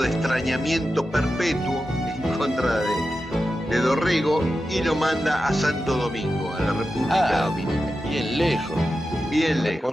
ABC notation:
X:1
M:3/4
L:1/16
Q:1/4=165
K:A
V:1 name="Violin section"
e8- e2 z2 | d4 f4 f4 | e6 b4 z2 | B4 c4 c4 |
B6 e4 z2 | f4 =g4 g4 | g4 a4 a4 | e4 f4 a4 |
g8- g2 z2 |]
V:2 name="String section"
z12 | [B,DF]2 z2 [B,DF]2 z2 [B,DF]2 z2 | [B,EG]2 z2 [B,EG]2 z2 [B,EG]2 z2 | [CEA]2 z2 [CEA]2 z2 [CEA]2 z2 |
[B,EG]2 z2 [B,EG]2 z2 [B,EG]2 z2 | [B,D=G]2 z2 [B,DG]2 z2 [B,DG]2 z2 | [CEA]2 z2 [CEA]2 z2 [CEA]2 z2 | [DFA]2 z2 [DFA]2 z2 [DFA]2 z2 |
[B,EG]2 z2 [B,EG]2 z2 [B,EG]2 z2 |]
V:3 name="Grand piano" clef=bass
[A,,,A,,E,A,CA]2 z2 [E,,,E,,E,A,CA]2 z2 [A,,,A,,E,A,CA]2 z2 | [B,,,B,,D,F,B,F]2 z2 [F,,,F,,D,F,B,F]2 z2 [B,,,B,,D,F,B,F]2 z2 | [E,,E,G,B,G]2 z2 [B,,,B,,E,G,B,G]2 z2 [E,,E,G,B,G]2 z2 | [A,,,A,,E,A,CA]2 z2 [E,,,E,,E,A,CA]2 z2 [A,,,A,,E,A,CA]2 z2 |
[E,,E,G,B,G]2 z2 [B,,,B,,E,G,B,G]2 z2 [E,,E,G,B,G]2 z2 | [=G,,,=G,,D,=G,B,=G]2 z2 [D,,D,G,B,G]2 z2 [G,,,G,,D,G,B,G]2 z2 | [A,,,A,,E,A,CA]2 z2 [E,,,E,,E,A,CA]2 z2 [A,,,A,,E,A,CA]2 z/2 B,,,/2 =C,,/2 ^C,,/2 | [D,,D,F,A,DA]2 z2 [A,,,A,,F,A,DA]2 z2 [D,,D,F,A,DA]2 z2 |
[E,,E,G,B,G]2 z2 [B,,,B,,E,G,B,G]2 z2 [E,,E,G,B,G]2 z2 |]
V:4 name="Double bass" clef=bass
A,,,2 z2 E,,,2 z2 A,,,2 z2 | B,,,2 z2 F,,,2 z2 B,,,2 z2 | E,,2 z2 B,,,2 z2 E,,2 z2 | A,,,2 z2 E,,,2 z2 A,,,2 z2 |
E,,2 z2 B,,,2 z2 E,,2 z2 | =G,,,2 z2 D,,2 z2 G,,,2 z2 | A,,,2 z2 E,,,2 z2 A,,,2 =C,,2 | D,,2 z2 A,,,2 z2 D,,2 z2 |
E,,2 z2 B,,,2 z2 E,,2 z2 |]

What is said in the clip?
de extrañamiento perpetuo en contra de, de, Dorrego y lo manda a Santo Domingo, a la República ah, Dominicana. Bien lejos. Bien la lejos.